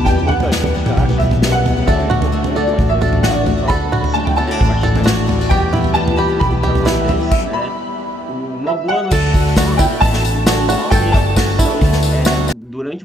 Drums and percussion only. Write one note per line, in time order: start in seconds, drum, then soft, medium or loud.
0.06 kick loud
0.06 floor tom medium
0.29 floor tom medium
0.40 floor tom medium
0.52 snare medium
0.64 floor tom medium
0.86 mid tom medium
0.97 kick medium
0.97 floor tom medium
1.09 floor tom medium
1.20 floor tom medium
1.31 floor tom medium
1.31 mid tom medium
1.42 snare medium
1.66 floor tom medium
1.88 kick medium
1.88 floor tom medium
2.11 mid tom medium
2.22 floor tom medium
2.44 floor tom medium
2.79 kick medium
2.79 floor tom medium
3.02 floor tom medium
3.13 floor tom medium
3.23 snare medium
3.23 mid tom medium
3.46 floor tom medium
3.70 kick medium
3.70 floor tom medium
3.93 mid tom medium
4.04 floor tom medium
4.27 floor tom medium
4.61 kick medium
4.61 floor tom medium
4.84 floor tom medium
4.96 floor tom medium
5.07 snare medium
5.07 mid tom medium
5.29 floor tom medium
5.51 kick loud
5.51 floor tom medium
5.74 mid tom medium
5.84 floor tom medium
6.08 floor tom medium
6.41 kick medium
6.41 floor tom medium
6.64 floor tom medium
6.75 floor tom medium
6.87 snare medium
6.87 mid tom medium
7.09 floor tom medium
7.31 kick loud
7.31 crash medium
9.11 kick loud
9.11 crash medium
9.11 tambourine medium
9.34 kick medium
9.34 open hi-hat medium
9.34 tambourine soft
9.57 kick medium
9.57 snare loud
9.57 open hi-hat medium
9.57 tambourine medium
9.79 kick medium
9.79 open hi-hat medium
9.79 tambourine medium
10.02 kick loud
10.02 open hi-hat medium
10.02 tambourine soft
10.13 snare soft
10.24 open hi-hat medium
10.24 tambourine medium
10.47 snare loud
10.47 open hi-hat medium
10.47 tambourine loud
10.70 open hi-hat medium
10.70 tambourine medium
10.92 kick loud
10.92 open hi-hat medium
10.92 tambourine medium
11.14 kick medium
11.14 open hi-hat medium
11.14 tambourine soft
11.36 kick medium
11.36 snare loud
11.36 open hi-hat medium
11.36 tambourine loud
11.59 kick medium
11.59 open hi-hat soft
11.59 tambourine medium
11.81 kick loud
11.81 open hi-hat medium
11.81 tambourine soft
11.93 snare soft
12.03 open hi-hat soft
12.03 tambourine medium
12.25 snare loud
12.25 open hi-hat medium
12.25 tambourine loud
12.48 snare soft
12.48 open hi-hat soft
12.48 tambourine medium